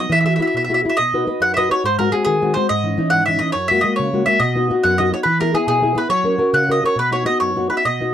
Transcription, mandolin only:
0.00 0.11 D#5 medium
0.12 0.19 E5 medium
0.21 0.24 E5 medium
0.26 0.33 E5 medium
0.36 0.41 E5 medium
0.42 0.46 E5 soft
0.47 0.54 E5 soft
0.57 0.63 E5 medium
0.64 0.71 E5 soft
0.74 0.80 E5 medium
0.89 0.97 E5 medium
0.97 1.42 D#5 medium
1.42 1.52 F#5 medium
1.54 1.71 D#5 medium
1.54 1.57 E5 medium
1.71 1.85 C#5 medium
1.85 1.98 C5 medium
1.99 2.11 A#4 medium
2.12 2.23 G#4 medium
2.25 2.55 G#4 medium
2.54 2.67 C5 medium
2.69 3.08 D#5 medium
3.10 3.25 F#5 medium
3.26 3.38 E5 medium
3.39 3.52 D#5 medium
3.52 3.67 C#5 medium
3.68 3.81 E5 medium
3.81 3.95 D#5 medium
3.96 4.27 C#5 medium
4.26 4.39 E5 medium
4.40 4.84 D#5 medium
4.83 4.98 F#5 medium
4.98 5.11 D#5 medium
5.14 5.19 C#5 medium
5.23 5.38 B4 medium
5.40 5.53 A#4 medium
5.55 5.67 G#4 medium
5.68 5.98 G#4 medium
5.98 6.09 B4 medium
6.10 6.50 C#5 medium
6.54 6.69 F#5 medium
6.71 6.84 D#5 medium
6.86 6.98 C#5 medium
6.99 7.12 B4 medium
7.12 7.25 C#5 medium
7.26 7.39 D#5 medium
7.40 7.67 C#5 medium
7.70 7.75 B4 medium
7.77 7.84 E5 medium
7.85 8.13 D#5 medium

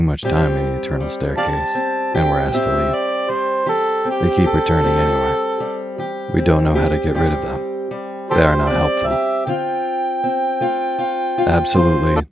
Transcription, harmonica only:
1.38 1.47 D5 medium
1.38 1.46 F5 medium
1.38 2.13 A5 medium
2.16 2.58 G5 medium
2.56 2.96 E5 medium
2.94 3.31 D5 medium
3.30 3.68 C5 medium
3.69 4.06 A4 medium
4.10 4.48 G4 medium
4.47 5.96 A4 loud
8.31 8.38 G4 medium
8.31 8.39 A4 medium
8.31 8.70 C5 loud
8.69 9.08 D5 medium
9.07 9.45 E5 medium
9.46 11.79 G5 medium
11.78 12.15 C5 medium
12.16 12.21 D4 medium
12.16 12.21 F4 medium
12.16 12.21 A4 loud

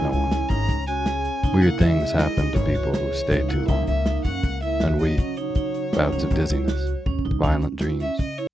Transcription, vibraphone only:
0.00 0.15 E4 medium
0.31 0.42 E4 medium
0.50 0.71 D#4 medium
0.88 0.98 F#4 medium
1.06 1.27 G#4 medium
1.44 1.54 D#4 medium
1.62 1.73 E4 medium
1.81 2.02 E4 medium
2.18 2.29 E4 medium
2.37 2.58 D#4 medium
2.75 2.85 F#4 medium
2.94 3.14 G#4 medium
3.31 3.41 D#4 medium
3.49 3.60 E4 medium
3.68 3.89 D#4 medium
4.06 4.16 D#4 medium
4.25 4.45 C#4 medium
4.63 4.73 E4 medium
4.81 5.02 F#4 medium
5.19 5.29 C#4 medium
5.38 5.48 D#4 medium
5.56 5.77 D#4 medium
5.94 6.04 D#4 medium
6.12 6.33 C#4 medium
6.50 6.61 E4 medium
6.69 6.90 F#4 medium
7.07 7.17 C#4 medium
7.25 7.35 D#4 medium
7.43 7.64 C#4 medium
7.82 7.92 E4 medium
8.00 8.21 C#4 medium
8.38 8.47 E4 medium

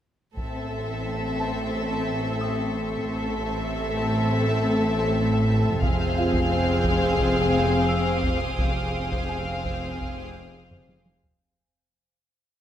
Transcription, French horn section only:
0.36 3.07 C4 soft
0.36 3.07 A4 soft
3.12 5.79 C4 medium
3.12 5.80 A4 soft
5.84 8.40 C4 medium
5.84 8.40 G#4 medium
8.57 11.04 C4 soft
8.57 11.04 G#4 soft

